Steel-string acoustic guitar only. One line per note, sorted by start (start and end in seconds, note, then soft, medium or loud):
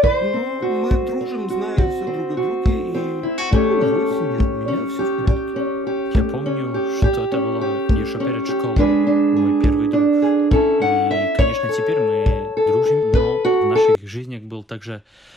0.03 0.56 D3 medium
0.03 2.36 C5 medium
0.33 1.19 C4 soft
0.62 1.49 F#4 soft
0.91 1.43 A3 medium
1.21 2.06 C4 soft
1.50 1.76 F#4 soft
1.77 2.30 D3 medium
1.77 2.36 F#4 medium
2.07 2.93 C4 soft
2.37 3.23 F#4 soft
2.66 3.18 A3 medium
2.95 3.53 C4 soft
3.23 3.38 E4 soft
3.38 3.52 F#4 soft
3.51 4.04 A2 medium
3.51 4.37 A3 medium
3.51 3.80 C#4 medium
3.51 4.09 G4 medium
3.51 6.99 C#5 medium
3.81 4.67 C#4 medium
4.11 4.98 G4 medium
4.38 4.91 A3 medium
4.68 5.55 C#4 medium
4.99 5.26 G4 medium
5.27 5.79 A2 medium
5.27 5.85 G4 medium
5.56 6.43 C#4 medium
5.87 6.73 G4 medium
6.15 6.67 A3 medium
6.46 6.99 C#4 medium
6.74 6.99 G4 medium
7.03 7.54 A2 medium
7.03 7.60 G4 medium
7.32 8.18 C#4 medium
7.61 8.47 G4 medium
7.90 8.42 A3 medium
8.20 8.74 C#4 medium
8.49 8.73 G4 medium
8.77 9.29 E3 medium
8.77 9.63 G#3 medium
8.77 9.05 D4 medium
8.77 9.35 G#4 medium
8.77 10.49 B4 medium
9.07 9.92 D4 medium
9.36 10.21 G#4 medium
9.64 10.16 G#3 medium
9.93 10.48 D4 medium
10.22 10.48 G#4 medium
10.51 11.03 A2 medium
10.51 11.37 C#4 soft
10.51 11.38 E4 soft
10.51 10.81 A4 soft
10.82 11.10 F#5 medium
11.11 11.39 E5 medium
11.38 11.91 C#4 medium
11.38 13.14 C#5 loud
11.69 12.56 A4 soft
12.26 12.79 A2 medium
12.57 12.85 A4 soft
12.85 13.75 A4 soft
13.13 13.66 C#4 medium
13.13 13.43 B4 medium
13.45 13.73 F#4 medium
13.75 13.95 A4 medium